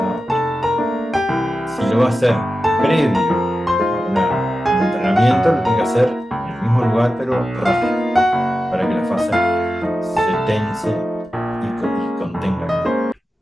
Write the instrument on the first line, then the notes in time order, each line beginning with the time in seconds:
upright piano
Already playing: A3 A#3 D4 A#4 A#5
0.28 F1 A4 A5
0.63 A#4 A#5
0.78 A3 A#3 D4
1.14 G4 G5
1.29 C2 E3
1.78 A#3 C4 E4
2.29 G1 G2
2.64 A4 A5
2.79 A#3 C4 E4
3.15 A#4 A#5
3.30 F2 F3
3.67 C5 C6
3.79 G#3 D#4 F4
4.16 A#4 A#5
4.30 C2 C3
4.66 G#4 G#5
4.80 G#3 D#4 F4
5.04 F5
5.16 F#4 F#5
5.30 F#2
5.65 A#4 A#5
5.80 A#3 E4 F#4
6.31 C#2
6.81 A#3 E4 F#4
7.32 B1
7.65 F4 F5
7.82 A#3 B3 D#4
8.16 F#4 F#5
8.33 F#1
8.82 A#3 B3 D#4
9.17 D#4 D#5
9.32 F2 A3 F4 F5
9.82 F3 A3 D#4
10.17 A4 A5
10.33 C2
10.83 F3 A3 D#4
11.33 A#1 A#2
11.83 G#3 A#3 C#4
12.34 F1 F2
12.69 D#5
12.85 G#3 A#3 C#4 C5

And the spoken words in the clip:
abre. Si lo va a hacer previo a una- un entrenamiento, lo tiene que hacer en el mismo lugar, pero rápido, para que la fase se tense y, y contenga el músculo.